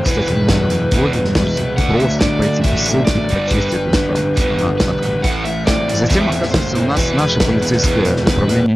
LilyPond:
<<
  \new Staff \with { instrumentName = "Overdriven electric guitar" } { \time 4/4 \key e \minor \tempo 4 = 139 b'8 b'2~ b'8 b'4 | fis''8 e''8 d''4 e''4 d''4 | b'8 b'2~ b'8 b'4 | fis''8 e''8 d''4 e''4 c''4 |
b'8 b'2~ b'8 b'4 | }
  \new Staff \with { instrumentName = "Overdriven electric guitar" } { \clef bass \time 4/4 \key e \minor e8 gis8 b8 e8 b8 e8 gis8 b8 | d8 fis8 a8 d8 a8 d8 fis8 g,8 | g,8 g8 b8 d8 b8 d8 g8 b8 | a,8 a8 c'8 e8 c'8 e8 a8 c'8 |
e8 gis8 b8 e8 b8 e8 gis8 b8 | }
  \new Staff \with { instrumentName = "Overdriven electric guitar" } { \clef bass \time 4/4 \key e \minor <e, b, e>8 <e, b,>8 <e, b,>8 <e, b,>8 <e, b, e>8 <e, b,>8 <e, b,>8 <e, b,>8 | <d a d'>8 <d a>8 <d a>8 <d a>8 <d a d'>8 <d a>8 <d a>8 <g, d g>8 | <g, d g>8 <g, d>8 <g, d>8 <g, d>8 <g, d g>8 <g, d>8 <g, d>8 <g, d>8 | <a, e a>8 <a, e>8 <a, e>8 <a, e>8 <a, e a>8 <a, e>8 <a, e>8 <a, e>8 |
<e, b, e>8 <e, b,>8 <e, b,>8 <e, b,>8 <e, b, e>8 <e, b,>8 <e, b,>8 <e, b,>8 | }
  \new Staff \with { instrumentName = "Fingered electric bass" } { \clef bass \time 4/4 \key e \minor e,,8 e,,8 e,4 e,,4 e,8 c,8 | d,4 d4 a,,4 a,,8 g,,8~ | g,,8 g,,8 g,4 g,,4 b,,8 a,,8 | a,,4 a,4 e,4 fis,,4 |
e,,8 e,,8 e,4 e,,4 e,8 e,,8 | }
  \new DrumStaff \with { instrumentName = "Drums" } \drummode { \time 4/4 <hh bd>8 hh8 <hh bd sn>8 hh8 <hh bd>8 hh16 sn16 <hh bd sn>8 hh8 | <hh bd>8 hh8 <hh bd sn>8 hh8 <hh bd>8 hh8 <hh bd sn>8 hh8 | <hh bd>8 hh8 <hh bd sn>8 hh8 <hh bd>8 hh8 <hh bd sn>8 hh8 | <hh bd>8 hh8 <hh bd sn>8 hh8 <hh bd>8 hh16 sn16 <hh bd sn>8 hh8 |
<hh bd>8 hh8 <hh bd sn>8 hh16 sn16 <hh bd>8 hh16 sn16 <hh bd sn>8 hh8 | }
>>